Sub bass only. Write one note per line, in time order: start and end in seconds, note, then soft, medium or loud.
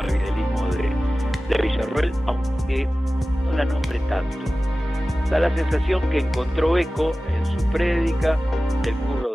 0.09 1.00 A#1 medium
1.03 1.62 A#1 loud
1.65 1.80 A#1 medium
1.96 2.56 A#1 loud
2.59 3.81 C2 medium
3.84 4.16 C2 medium
4.15 4.30 G1 medium
4.47 5.06 G1 medium
5.09 6.00 C2 loud
6.03 6.62 C2 loud
6.66 6.80 C2 medium
7.28 7.56 D#2 medium
7.59 8.81 A#1 medium
9.16 9.25 F1 medium